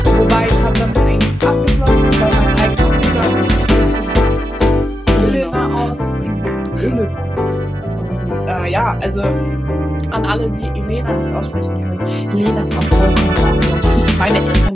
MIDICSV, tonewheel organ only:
0, 0, Header, 1, 2, 480
1, 0, Start_track
1, 0, Tempo, 457666
1, 48, Time_signature, 4, 2, 24, 8
1, 6288, Tempo, 460829
1, 15340, End_track
2, 0, Start_track
2, 0, Title_t, "Tonewheel organ"
2, 0, Program_c, 0, 16
2, 41, Note_on_c, 0, 55, 57
2, 50, Note_on_c, 0, 59, 55
2, 62, Note_on_c, 0, 61, 71
2, 62, Note_on_c, 0, 69, 92
2, 63, Note_on_c, 0, 64, 58
2, 756, Note_off_c, 0, 55, 0
2, 761, Note_off_c, 0, 59, 0
2, 762, Note_off_c, 0, 69, 0
2, 768, Note_off_c, 0, 61, 0
2, 778, Note_on_c, 0, 55, 46
2, 781, Note_on_c, 0, 59, 48
2, 788, Note_on_c, 0, 61, 63
2, 972, Note_off_c, 0, 64, 0
2, 975, Note_off_c, 0, 55, 0
2, 977, Note_off_c, 0, 59, 0
2, 980, Note_off_c, 0, 61, 0
2, 1942, Note_on_c, 0, 55, 59
2, 1956, Note_on_c, 0, 60, 57
2, 1958, Note_on_c, 0, 69, 74
2, 1959, Note_on_c, 0, 64, 64
2, 1961, Note_on_c, 0, 67, 75
2, 1962, Note_on_c, 0, 72, 115
2, 2218, Note_off_c, 0, 67, 0
2, 2218, Note_off_c, 0, 69, 0
2, 2230, Note_on_c, 0, 69, 80
2, 2231, Note_on_c, 0, 67, 82
2, 2236, Note_on_c, 0, 74, 119
2, 2241, Note_off_c, 0, 72, 0
2, 2869, Note_off_c, 0, 55, 0
2, 2876, Note_off_c, 0, 60, 0
2, 2878, Note_off_c, 0, 64, 0
2, 2879, Note_off_c, 0, 67, 0
2, 2879, Note_off_c, 0, 69, 0
2, 2909, Note_off_c, 0, 74, 0
2, 2913, Note_on_c, 0, 54, 60
2, 2914, Note_on_c, 0, 59, 52
2, 2916, Note_on_c, 0, 60, 58
2, 2920, Note_on_c, 0, 64, 65
2, 2921, Note_on_c, 0, 66, 71
2, 2922, Note_on_c, 0, 74, 109
2, 2924, Note_on_c, 0, 69, 77
2, 3835, Note_off_c, 0, 54, 0
2, 3835, Note_off_c, 0, 59, 0
2, 3836, Note_off_c, 0, 60, 0
2, 3838, Note_off_c, 0, 64, 0
2, 3839, Note_off_c, 0, 66, 0
2, 3840, Note_off_c, 0, 69, 0
2, 3860, Note_on_c, 0, 57, 67
2, 3870, Note_on_c, 0, 59, 53
2, 3872, Note_on_c, 0, 64, 71
2, 3872, Note_on_c, 0, 71, 92
2, 3877, Note_on_c, 0, 62, 75
2, 3910, Note_off_c, 0, 74, 0
2, 4142, Note_off_c, 0, 59, 0
2, 4144, Note_off_c, 0, 64, 0
2, 4144, Note_on_c, 0, 67, 95
2, 4155, Note_off_c, 0, 71, 0
2, 4155, Note_on_c, 0, 59, 64
2, 4156, Note_on_c, 0, 64, 65
2, 4583, Note_off_c, 0, 57, 0
2, 4620, Note_off_c, 0, 64, 0
2, 4622, Note_off_c, 0, 59, 0
2, 4630, Note_on_c, 0, 57, 54
2, 4633, Note_on_c, 0, 64, 54
2, 4635, Note_on_c, 0, 59, 42
2, 4798, Note_off_c, 0, 62, 0
2, 4820, Note_off_c, 0, 57, 0
2, 4821, Note_off_c, 0, 64, 0
2, 4822, Note_off_c, 0, 59, 0
2, 5548, Note_off_c, 0, 67, 0
2, 5793, Note_on_c, 0, 62, 52
2, 5795, Note_on_c, 0, 52, 54
2, 5795, Note_on_c, 0, 60, 59
2, 5798, Note_on_c, 0, 55, 63
2, 7702, Note_off_c, 0, 62, 0
2, 7703, Note_off_c, 0, 52, 0
2, 7704, Note_off_c, 0, 60, 0
2, 7722, Note_on_c, 0, 57, 60
2, 7723, Note_on_c, 0, 54, 56
2, 7725, Note_on_c, 0, 59, 51
2, 8677, Note_off_c, 0, 57, 0
2, 8678, Note_off_c, 0, 54, 0
2, 8691, Note_on_c, 0, 53, 58
2, 8692, Note_on_c, 0, 50, 57
2, 9632, Note_off_c, 0, 59, 0
2, 9644, Note_off_c, 0, 53, 0
2, 9658, Note_on_c, 0, 60, 57
2, 9660, Note_on_c, 0, 51, 55
2, 11533, Note_off_c, 0, 55, 0
2, 11563, Note_off_c, 0, 51, 0
2, 11572, Note_on_c, 0, 52, 60
2, 11576, Note_on_c, 0, 66, 71
2, 12815, Note_on_c, 0, 71, 68
2, 13017, Note_off_c, 0, 71, 0
2, 13029, Note_on_c, 0, 71, 69
2, 13294, Note_on_c, 0, 74, 76
2, 13302, Note_off_c, 0, 71, 0
2, 13457, Note_off_c, 0, 50, 0
2, 13462, Note_off_c, 0, 60, 0
2, 13476, Note_off_c, 0, 52, 0
2, 13477, Note_off_c, 0, 66, 0
2, 13493, Note_off_c, 0, 74, 0
2, 13505, Note_on_c, 0, 74, 99
2, 13508, Note_on_c, 0, 54, 62
2, 13514, Note_on_c, 0, 57, 53
2, 13520, Note_on_c, 0, 69, 75
2, 13523, Note_on_c, 0, 66, 68
2, 13527, Note_on_c, 0, 62, 67
2, 13947, Note_off_c, 0, 74, 0
2, 13951, Note_on_c, 0, 78, 113
2, 14078, Note_off_c, 0, 78, 0
2, 14213, Note_off_c, 0, 54, 0
2, 14217, Note_off_c, 0, 57, 0
2, 14221, Note_on_c, 0, 76, 108
2, 14223, Note_off_c, 0, 62, 0
2, 14237, Note_off_c, 0, 69, 0
2, 14249, Note_on_c, 0, 71, 80
2, 14250, Note_on_c, 0, 69, 79
2, 14425, Note_off_c, 0, 66, 0
2, 14697, Note_on_c, 0, 74, 96
2, 14725, Note_off_c, 0, 76, 0
2, 14912, Note_on_c, 0, 73, 104
2, 14921, Note_off_c, 0, 69, 0
2, 14925, Note_off_c, 0, 74, 0
2, 14931, Note_on_c, 0, 66, 69
2, 14933, Note_on_c, 0, 69, 65
2, 15160, Note_off_c, 0, 71, 0
2, 15340, Note_off_c, 0, 66, 0
2, 15340, Note_off_c, 0, 69, 0
2, 15340, Note_off_c, 0, 73, 0
2, 15340, End_track
0, 0, End_of_file